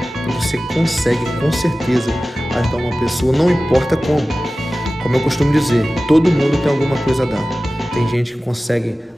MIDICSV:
0, 0, Header, 1, 6, 480
1, 0, Start_track
1, 0, Key_signature, 3, "major"
1, 0, Tempo, 556070
1, 1803, Time_signature, 4, 2, 24, 8
1, 7054, End_track
2, 0, Start_track
2, 0, Title_t, "Clean electric guitar"
2, 0, Program_c, 0, 27
2, 4, Note_on_c, 0, 69, 62
2, 116, Note_off_c, 0, 69, 0
2, 124, Note_on_c, 0, 73, 78
2, 240, Note_off_c, 0, 73, 0
2, 243, Note_on_c, 0, 71, 72
2, 355, Note_off_c, 0, 71, 0
2, 365, Note_on_c, 0, 69, 95
2, 483, Note_off_c, 0, 69, 0
2, 492, Note_on_c, 0, 71, 84
2, 599, Note_off_c, 0, 71, 0
2, 604, Note_on_c, 0, 69, 86
2, 720, Note_off_c, 0, 69, 0
2, 730, Note_on_c, 0, 69, 78
2, 839, Note_off_c, 0, 69, 0
2, 845, Note_on_c, 0, 71, 96
2, 1072, Note_off_c, 0, 71, 0
2, 1085, Note_on_c, 0, 76, 90
2, 1203, Note_off_c, 0, 76, 0
2, 1211, Note_on_c, 0, 73, 72
2, 1319, Note_off_c, 0, 73, 0
2, 1326, Note_on_c, 0, 71, 81
2, 1553, Note_off_c, 0, 71, 0
2, 1562, Note_on_c, 0, 69, 78
2, 1682, Note_off_c, 0, 69, 0
2, 1695, Note_on_c, 0, 73, 64
2, 1920, Note_off_c, 0, 73, 0
2, 2040, Note_on_c, 0, 69, 84
2, 2160, Note_off_c, 0, 69, 0
2, 2166, Note_on_c, 0, 73, 70
2, 2276, Note_off_c, 0, 73, 0
2, 2278, Note_on_c, 0, 71, 98
2, 2399, Note_off_c, 0, 71, 0
2, 2402, Note_on_c, 0, 69, 82
2, 2514, Note_off_c, 0, 69, 0
2, 2520, Note_on_c, 0, 71, 81
2, 2749, Note_off_c, 0, 71, 0
2, 3000, Note_on_c, 0, 71, 89
2, 3230, Note_off_c, 0, 71, 0
2, 3234, Note_on_c, 0, 73, 81
2, 3466, Note_off_c, 0, 73, 0
2, 3712, Note_on_c, 0, 71, 99
2, 3835, Note_on_c, 0, 69, 66
2, 3836, Note_off_c, 0, 71, 0
2, 3950, Note_off_c, 0, 69, 0
2, 3950, Note_on_c, 0, 73, 83
2, 4075, Note_off_c, 0, 73, 0
2, 4078, Note_on_c, 0, 71, 79
2, 4190, Note_on_c, 0, 69, 97
2, 4192, Note_off_c, 0, 71, 0
2, 4315, Note_off_c, 0, 69, 0
2, 4317, Note_on_c, 0, 71, 85
2, 4430, Note_on_c, 0, 69, 88
2, 4431, Note_off_c, 0, 71, 0
2, 4544, Note_off_c, 0, 69, 0
2, 4554, Note_on_c, 0, 69, 71
2, 4670, Note_off_c, 0, 69, 0
2, 4674, Note_on_c, 0, 71, 99
2, 4906, Note_off_c, 0, 71, 0
2, 4916, Note_on_c, 0, 76, 83
2, 5036, Note_off_c, 0, 76, 0
2, 5040, Note_on_c, 0, 73, 74
2, 5153, Note_off_c, 0, 73, 0
2, 5155, Note_on_c, 0, 71, 94
2, 5385, Note_off_c, 0, 71, 0
2, 5389, Note_on_c, 0, 69, 76
2, 5514, Note_off_c, 0, 69, 0
2, 5518, Note_on_c, 0, 73, 73
2, 5751, Note_off_c, 0, 73, 0
2, 5758, Note_on_c, 0, 71, 69
2, 5871, Note_off_c, 0, 71, 0
2, 5875, Note_on_c, 0, 69, 85
2, 5998, Note_off_c, 0, 69, 0
2, 6002, Note_on_c, 0, 76, 68
2, 6108, Note_off_c, 0, 76, 0
2, 6112, Note_on_c, 0, 71, 101
2, 6236, Note_off_c, 0, 71, 0
2, 6240, Note_on_c, 0, 69, 79
2, 6352, Note_on_c, 0, 71, 78
2, 6353, Note_off_c, 0, 69, 0
2, 6586, Note_off_c, 0, 71, 0
2, 6593, Note_on_c, 0, 69, 98
2, 6827, Note_off_c, 0, 69, 0
2, 6832, Note_on_c, 0, 71, 75
2, 7054, Note_off_c, 0, 71, 0
2, 7054, End_track
3, 0, Start_track
3, 0, Title_t, "Clean electric guitar"
3, 0, Program_c, 1, 27
3, 123, Note_on_c, 1, 52, 77
3, 132, Note_on_c, 1, 59, 75
3, 143, Note_on_c, 1, 64, 80
3, 239, Note_off_c, 1, 64, 0
3, 249, Note_off_c, 1, 52, 0
3, 249, Note_on_c, 1, 64, 63
3, 253, Note_off_c, 1, 59, 0
3, 273, Note_on_c, 1, 59, 53
3, 389, Note_off_c, 1, 64, 0
3, 401, Note_off_c, 1, 59, 0
3, 1084, Note_on_c, 1, 52, 71
3, 1090, Note_on_c, 1, 59, 74
3, 1105, Note_on_c, 1, 64, 87
3, 1198, Note_off_c, 1, 64, 0
3, 1208, Note_on_c, 1, 64, 76
3, 1209, Note_off_c, 1, 52, 0
3, 1212, Note_off_c, 1, 59, 0
3, 1232, Note_on_c, 1, 59, 54
3, 1348, Note_off_c, 1, 64, 0
3, 1360, Note_off_c, 1, 59, 0
3, 1548, Note_on_c, 1, 52, 69
3, 1560, Note_on_c, 1, 59, 71
3, 1575, Note_on_c, 1, 64, 70
3, 1704, Note_off_c, 1, 52, 0
3, 1710, Note_off_c, 1, 59, 0
3, 1717, Note_off_c, 1, 64, 0
3, 1789, Note_on_c, 1, 54, 88
3, 1798, Note_on_c, 1, 59, 83
3, 1798, Note_on_c, 1, 64, 105
3, 1803, Note_on_c, 1, 68, 83
3, 1944, Note_off_c, 1, 54, 0
3, 1949, Note_off_c, 1, 59, 0
3, 1949, Note_off_c, 1, 64, 0
3, 1951, Note_off_c, 1, 68, 0
3, 2035, Note_on_c, 1, 54, 76
3, 2038, Note_on_c, 1, 59, 70
3, 2049, Note_on_c, 1, 64, 70
3, 2055, Note_on_c, 1, 68, 70
3, 2143, Note_off_c, 1, 68, 0
3, 2154, Note_on_c, 1, 68, 64
3, 2156, Note_off_c, 1, 64, 0
3, 2164, Note_off_c, 1, 54, 0
3, 2166, Note_off_c, 1, 59, 0
3, 2167, Note_on_c, 1, 64, 65
3, 2175, Note_on_c, 1, 59, 49
3, 2301, Note_off_c, 1, 68, 0
3, 2308, Note_off_c, 1, 64, 0
3, 2312, Note_off_c, 1, 59, 0
3, 2991, Note_on_c, 1, 54, 67
3, 3004, Note_on_c, 1, 64, 83
3, 3011, Note_on_c, 1, 68, 74
3, 3098, Note_off_c, 1, 68, 0
3, 3109, Note_off_c, 1, 64, 0
3, 3109, Note_on_c, 1, 68, 67
3, 3119, Note_on_c, 1, 64, 51
3, 3122, Note_off_c, 1, 54, 0
3, 3132, Note_on_c, 1, 59, 55
3, 3258, Note_off_c, 1, 68, 0
3, 3264, Note_off_c, 1, 64, 0
3, 3270, Note_off_c, 1, 59, 0
3, 3464, Note_on_c, 1, 54, 69
3, 3470, Note_on_c, 1, 59, 67
3, 3474, Note_on_c, 1, 64, 81
3, 3484, Note_on_c, 1, 68, 78
3, 3621, Note_off_c, 1, 54, 0
3, 3624, Note_off_c, 1, 59, 0
3, 3627, Note_off_c, 1, 64, 0
3, 3631, Note_off_c, 1, 68, 0
3, 3706, Note_on_c, 1, 59, 94
3, 3712, Note_on_c, 1, 64, 92
3, 3723, Note_on_c, 1, 69, 93
3, 3863, Note_off_c, 1, 59, 0
3, 3865, Note_off_c, 1, 64, 0
3, 3871, Note_off_c, 1, 69, 0
3, 3942, Note_on_c, 1, 59, 77
3, 3958, Note_on_c, 1, 64, 78
3, 3967, Note_on_c, 1, 69, 85
3, 4065, Note_off_c, 1, 69, 0
3, 4076, Note_on_c, 1, 69, 60
3, 4078, Note_off_c, 1, 59, 0
3, 4085, Note_off_c, 1, 64, 0
3, 4096, Note_on_c, 1, 64, 55
3, 4222, Note_off_c, 1, 69, 0
3, 4232, Note_off_c, 1, 64, 0
3, 4917, Note_on_c, 1, 59, 77
3, 4924, Note_on_c, 1, 64, 82
3, 4934, Note_on_c, 1, 69, 83
3, 5030, Note_off_c, 1, 69, 0
3, 5040, Note_on_c, 1, 69, 65
3, 5045, Note_off_c, 1, 59, 0
3, 5049, Note_off_c, 1, 64, 0
3, 5058, Note_on_c, 1, 64, 63
3, 5184, Note_off_c, 1, 69, 0
3, 5193, Note_off_c, 1, 64, 0
3, 5396, Note_on_c, 1, 59, 66
3, 5409, Note_on_c, 1, 64, 72
3, 5415, Note_on_c, 1, 69, 74
3, 5548, Note_off_c, 1, 59, 0
3, 5554, Note_off_c, 1, 64, 0
3, 5557, Note_off_c, 1, 69, 0
3, 5627, Note_on_c, 1, 61, 89
3, 5635, Note_on_c, 1, 64, 94
3, 5641, Note_on_c, 1, 69, 99
3, 5783, Note_off_c, 1, 61, 0
3, 5788, Note_off_c, 1, 64, 0
3, 5790, Note_off_c, 1, 69, 0
3, 5867, Note_on_c, 1, 61, 73
3, 5883, Note_on_c, 1, 64, 74
3, 5889, Note_on_c, 1, 69, 70
3, 5986, Note_off_c, 1, 69, 0
3, 5996, Note_on_c, 1, 69, 65
3, 6000, Note_off_c, 1, 61, 0
3, 6005, Note_off_c, 1, 64, 0
3, 6016, Note_on_c, 1, 64, 49
3, 6143, Note_off_c, 1, 69, 0
3, 6152, Note_off_c, 1, 64, 0
3, 6837, Note_on_c, 1, 61, 78
3, 6852, Note_on_c, 1, 64, 75
3, 6862, Note_on_c, 1, 69, 77
3, 6951, Note_off_c, 1, 69, 0
3, 6961, Note_on_c, 1, 69, 63
3, 6966, Note_off_c, 1, 61, 0
3, 6974, Note_off_c, 1, 64, 0
3, 6985, Note_on_c, 1, 64, 47
3, 7054, Note_off_c, 1, 64, 0
3, 7054, Note_off_c, 1, 69, 0
3, 7054, End_track
4, 0, Start_track
4, 0, Title_t, "Fingered electric bass"
4, 0, Program_c, 2, 33
4, 129, Note_on_c, 2, 33, 93
4, 553, Note_off_c, 2, 33, 0
4, 607, Note_on_c, 2, 33, 97
4, 1032, Note_off_c, 2, 33, 0
4, 1082, Note_on_c, 2, 33, 93
4, 1296, Note_off_c, 2, 33, 0
4, 1445, Note_on_c, 2, 33, 79
4, 1548, Note_off_c, 2, 33, 0
4, 1560, Note_on_c, 2, 33, 92
4, 1673, Note_off_c, 2, 33, 0
4, 1801, Note_on_c, 2, 28, 83
4, 1913, Note_off_c, 2, 28, 0
4, 2038, Note_on_c, 2, 28, 93
4, 2467, Note_off_c, 2, 28, 0
4, 2519, Note_on_c, 2, 28, 107
4, 2947, Note_off_c, 2, 28, 0
4, 2996, Note_on_c, 2, 28, 92
4, 3212, Note_off_c, 2, 28, 0
4, 3362, Note_on_c, 2, 28, 77
4, 3467, Note_off_c, 2, 28, 0
4, 3477, Note_on_c, 2, 28, 89
4, 3591, Note_off_c, 2, 28, 0
4, 3717, Note_on_c, 2, 33, 92
4, 3831, Note_off_c, 2, 33, 0
4, 3957, Note_on_c, 2, 33, 92
4, 4386, Note_off_c, 2, 33, 0
4, 4441, Note_on_c, 2, 33, 93
4, 4868, Note_off_c, 2, 33, 0
4, 4921, Note_on_c, 2, 33, 98
4, 5135, Note_off_c, 2, 33, 0
4, 5282, Note_on_c, 2, 33, 79
4, 5387, Note_off_c, 2, 33, 0
4, 5402, Note_on_c, 2, 33, 93
4, 5514, Note_off_c, 2, 33, 0
4, 5639, Note_on_c, 2, 33, 98
4, 5752, Note_off_c, 2, 33, 0
4, 5881, Note_on_c, 2, 33, 94
4, 6309, Note_off_c, 2, 33, 0
4, 6361, Note_on_c, 2, 33, 94
4, 6789, Note_off_c, 2, 33, 0
4, 6842, Note_on_c, 2, 33, 89
4, 7054, Note_off_c, 2, 33, 0
4, 7054, End_track
5, 0, Start_track
5, 0, Title_t, "Muted clean electric guitar strokes"
5, 2755, Note_on_c, 9, 29, 94
5, 2842, Note_off_c, 9, 29, 0
5, 2997, Note_on_c, 9, 29, 75
5, 3084, Note_off_c, 9, 29, 0
5, 7054, End_track
6, 0, Start_track
6, 0, Title_t, "Drums"
6, 14, Note_on_c, 9, 38, 79
6, 100, Note_off_c, 9, 38, 0
6, 132, Note_on_c, 9, 70, 62
6, 218, Note_off_c, 9, 70, 0
6, 245, Note_on_c, 9, 68, 69
6, 255, Note_on_c, 9, 38, 71
6, 331, Note_off_c, 9, 68, 0
6, 341, Note_off_c, 9, 38, 0
6, 363, Note_on_c, 9, 70, 88
6, 364, Note_on_c, 9, 36, 103
6, 383, Note_on_c, 9, 62, 34
6, 383, Note_on_c, 9, 63, 95
6, 449, Note_off_c, 9, 70, 0
6, 451, Note_off_c, 9, 36, 0
6, 469, Note_off_c, 9, 62, 0
6, 469, Note_off_c, 9, 63, 0
6, 592, Note_on_c, 9, 68, 65
6, 603, Note_on_c, 9, 38, 67
6, 604, Note_on_c, 9, 70, 66
6, 679, Note_off_c, 9, 68, 0
6, 689, Note_off_c, 9, 38, 0
6, 690, Note_off_c, 9, 70, 0
6, 725, Note_on_c, 9, 38, 57
6, 811, Note_off_c, 9, 38, 0
6, 841, Note_on_c, 9, 70, 89
6, 842, Note_on_c, 9, 36, 102
6, 928, Note_off_c, 9, 36, 0
6, 928, Note_off_c, 9, 70, 0
6, 957, Note_on_c, 9, 68, 64
6, 962, Note_on_c, 9, 38, 68
6, 1044, Note_off_c, 9, 68, 0
6, 1049, Note_off_c, 9, 38, 0
6, 1080, Note_on_c, 9, 70, 88
6, 1081, Note_on_c, 9, 38, 28
6, 1087, Note_on_c, 9, 62, 29
6, 1087, Note_on_c, 9, 63, 68
6, 1166, Note_off_c, 9, 70, 0
6, 1167, Note_off_c, 9, 38, 0
6, 1174, Note_off_c, 9, 62, 0
6, 1174, Note_off_c, 9, 63, 0
6, 1318, Note_on_c, 9, 38, 65
6, 1320, Note_on_c, 9, 68, 69
6, 1322, Note_on_c, 9, 36, 88
6, 1322, Note_on_c, 9, 70, 108
6, 1325, Note_on_c, 9, 63, 79
6, 1405, Note_off_c, 9, 38, 0
6, 1406, Note_off_c, 9, 68, 0
6, 1408, Note_off_c, 9, 36, 0
6, 1409, Note_off_c, 9, 70, 0
6, 1411, Note_off_c, 9, 63, 0
6, 1556, Note_on_c, 9, 38, 77
6, 1562, Note_on_c, 9, 70, 77
6, 1642, Note_off_c, 9, 38, 0
6, 1648, Note_off_c, 9, 70, 0
6, 1686, Note_on_c, 9, 38, 82
6, 1772, Note_off_c, 9, 38, 0
6, 1792, Note_on_c, 9, 70, 94
6, 1798, Note_on_c, 9, 38, 65
6, 1799, Note_on_c, 9, 68, 80
6, 1801, Note_on_c, 9, 36, 86
6, 1878, Note_off_c, 9, 70, 0
6, 1885, Note_off_c, 9, 38, 0
6, 1885, Note_off_c, 9, 68, 0
6, 1888, Note_off_c, 9, 36, 0
6, 1925, Note_on_c, 9, 38, 74
6, 2011, Note_off_c, 9, 38, 0
6, 2039, Note_on_c, 9, 70, 76
6, 2125, Note_off_c, 9, 70, 0
6, 2157, Note_on_c, 9, 68, 76
6, 2166, Note_on_c, 9, 38, 69
6, 2243, Note_off_c, 9, 68, 0
6, 2252, Note_off_c, 9, 38, 0
6, 2280, Note_on_c, 9, 36, 87
6, 2281, Note_on_c, 9, 70, 93
6, 2282, Note_on_c, 9, 62, 31
6, 2282, Note_on_c, 9, 63, 104
6, 2366, Note_off_c, 9, 36, 0
6, 2367, Note_off_c, 9, 70, 0
6, 2368, Note_off_c, 9, 62, 0
6, 2368, Note_off_c, 9, 63, 0
6, 2514, Note_on_c, 9, 68, 76
6, 2519, Note_on_c, 9, 70, 75
6, 2600, Note_off_c, 9, 68, 0
6, 2605, Note_off_c, 9, 70, 0
6, 2647, Note_on_c, 9, 38, 65
6, 2733, Note_off_c, 9, 38, 0
6, 2757, Note_on_c, 9, 70, 91
6, 2760, Note_on_c, 9, 36, 95
6, 2763, Note_on_c, 9, 62, 29
6, 2763, Note_on_c, 9, 63, 81
6, 2844, Note_off_c, 9, 70, 0
6, 2846, Note_off_c, 9, 36, 0
6, 2849, Note_off_c, 9, 62, 0
6, 2849, Note_off_c, 9, 63, 0
6, 2883, Note_on_c, 9, 38, 71
6, 2883, Note_on_c, 9, 68, 71
6, 2969, Note_off_c, 9, 38, 0
6, 2969, Note_off_c, 9, 68, 0
6, 2995, Note_on_c, 9, 70, 78
6, 3000, Note_on_c, 9, 38, 24
6, 3010, Note_on_c, 9, 62, 29
6, 3082, Note_off_c, 9, 70, 0
6, 3086, Note_off_c, 9, 38, 0
6, 3096, Note_off_c, 9, 62, 0
6, 3231, Note_on_c, 9, 38, 70
6, 3238, Note_on_c, 9, 36, 94
6, 3241, Note_on_c, 9, 68, 64
6, 3244, Note_on_c, 9, 70, 101
6, 3247, Note_on_c, 9, 63, 83
6, 3317, Note_off_c, 9, 38, 0
6, 3324, Note_off_c, 9, 36, 0
6, 3328, Note_off_c, 9, 68, 0
6, 3330, Note_off_c, 9, 70, 0
6, 3334, Note_off_c, 9, 63, 0
6, 3475, Note_on_c, 9, 64, 69
6, 3477, Note_on_c, 9, 38, 73
6, 3484, Note_on_c, 9, 70, 73
6, 3562, Note_off_c, 9, 64, 0
6, 3563, Note_off_c, 9, 38, 0
6, 3571, Note_off_c, 9, 70, 0
6, 3603, Note_on_c, 9, 38, 80
6, 3689, Note_off_c, 9, 38, 0
6, 3711, Note_on_c, 9, 38, 67
6, 3717, Note_on_c, 9, 36, 102
6, 3718, Note_on_c, 9, 68, 77
6, 3718, Note_on_c, 9, 70, 97
6, 3797, Note_off_c, 9, 38, 0
6, 3804, Note_off_c, 9, 36, 0
6, 3805, Note_off_c, 9, 68, 0
6, 3805, Note_off_c, 9, 70, 0
6, 3839, Note_on_c, 9, 38, 79
6, 3925, Note_off_c, 9, 38, 0
6, 3961, Note_on_c, 9, 70, 69
6, 4047, Note_off_c, 9, 70, 0
6, 4078, Note_on_c, 9, 38, 72
6, 4084, Note_on_c, 9, 68, 70
6, 4164, Note_off_c, 9, 38, 0
6, 4170, Note_off_c, 9, 68, 0
6, 4196, Note_on_c, 9, 36, 103
6, 4199, Note_on_c, 9, 70, 91
6, 4201, Note_on_c, 9, 62, 38
6, 4201, Note_on_c, 9, 63, 107
6, 4282, Note_off_c, 9, 36, 0
6, 4285, Note_off_c, 9, 70, 0
6, 4287, Note_off_c, 9, 62, 0
6, 4287, Note_off_c, 9, 63, 0
6, 4431, Note_on_c, 9, 38, 64
6, 4441, Note_on_c, 9, 68, 78
6, 4518, Note_off_c, 9, 38, 0
6, 4527, Note_off_c, 9, 68, 0
6, 4561, Note_on_c, 9, 38, 69
6, 4647, Note_off_c, 9, 38, 0
6, 4677, Note_on_c, 9, 70, 97
6, 4678, Note_on_c, 9, 36, 90
6, 4679, Note_on_c, 9, 62, 36
6, 4763, Note_off_c, 9, 70, 0
6, 4764, Note_off_c, 9, 36, 0
6, 4765, Note_off_c, 9, 62, 0
6, 4800, Note_on_c, 9, 68, 70
6, 4803, Note_on_c, 9, 38, 65
6, 4886, Note_off_c, 9, 68, 0
6, 4889, Note_off_c, 9, 38, 0
6, 4911, Note_on_c, 9, 62, 36
6, 4911, Note_on_c, 9, 63, 79
6, 4922, Note_on_c, 9, 70, 75
6, 4997, Note_off_c, 9, 62, 0
6, 4997, Note_off_c, 9, 63, 0
6, 5008, Note_off_c, 9, 70, 0
6, 5149, Note_on_c, 9, 38, 76
6, 5152, Note_on_c, 9, 68, 78
6, 5152, Note_on_c, 9, 70, 104
6, 5153, Note_on_c, 9, 63, 90
6, 5158, Note_on_c, 9, 36, 89
6, 5236, Note_off_c, 9, 38, 0
6, 5238, Note_off_c, 9, 70, 0
6, 5239, Note_off_c, 9, 63, 0
6, 5239, Note_off_c, 9, 68, 0
6, 5244, Note_off_c, 9, 36, 0
6, 5394, Note_on_c, 9, 38, 79
6, 5399, Note_on_c, 9, 70, 73
6, 5480, Note_off_c, 9, 38, 0
6, 5486, Note_off_c, 9, 70, 0
6, 5520, Note_on_c, 9, 38, 77
6, 5607, Note_off_c, 9, 38, 0
6, 5633, Note_on_c, 9, 62, 36
6, 5637, Note_on_c, 9, 38, 75
6, 5639, Note_on_c, 9, 68, 73
6, 5639, Note_on_c, 9, 70, 100
6, 5640, Note_on_c, 9, 36, 89
6, 5719, Note_off_c, 9, 62, 0
6, 5723, Note_off_c, 9, 38, 0
6, 5725, Note_off_c, 9, 68, 0
6, 5725, Note_off_c, 9, 70, 0
6, 5726, Note_off_c, 9, 36, 0
6, 5765, Note_on_c, 9, 38, 79
6, 5851, Note_off_c, 9, 38, 0
6, 5880, Note_on_c, 9, 70, 75
6, 5966, Note_off_c, 9, 70, 0
6, 6002, Note_on_c, 9, 38, 70
6, 6007, Note_on_c, 9, 68, 77
6, 6088, Note_off_c, 9, 38, 0
6, 6093, Note_off_c, 9, 68, 0
6, 6116, Note_on_c, 9, 62, 39
6, 6116, Note_on_c, 9, 63, 122
6, 6118, Note_on_c, 9, 36, 90
6, 6120, Note_on_c, 9, 70, 93
6, 6202, Note_off_c, 9, 62, 0
6, 6202, Note_off_c, 9, 63, 0
6, 6205, Note_off_c, 9, 36, 0
6, 6206, Note_off_c, 9, 70, 0
6, 6361, Note_on_c, 9, 70, 70
6, 6367, Note_on_c, 9, 68, 76
6, 6448, Note_off_c, 9, 70, 0
6, 6453, Note_off_c, 9, 68, 0
6, 6480, Note_on_c, 9, 38, 65
6, 6567, Note_off_c, 9, 38, 0
6, 6600, Note_on_c, 9, 70, 96
6, 6602, Note_on_c, 9, 36, 90
6, 6603, Note_on_c, 9, 62, 33
6, 6603, Note_on_c, 9, 63, 80
6, 6603, Note_on_c, 9, 64, 76
6, 6686, Note_off_c, 9, 70, 0
6, 6688, Note_off_c, 9, 36, 0
6, 6689, Note_off_c, 9, 62, 0
6, 6689, Note_off_c, 9, 63, 0
6, 6689, Note_off_c, 9, 64, 0
6, 6730, Note_on_c, 9, 38, 63
6, 6730, Note_on_c, 9, 68, 70
6, 6816, Note_off_c, 9, 38, 0
6, 6817, Note_off_c, 9, 68, 0
6, 6849, Note_on_c, 9, 70, 87
6, 6935, Note_off_c, 9, 70, 0
6, 7054, End_track
0, 0, End_of_file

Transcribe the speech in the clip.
e você consegue com certeza ajudar uma pessoa, não importa como. Como eu costumo dizer, todo mundo tem alguma coisa a dar. Tem gente que consegue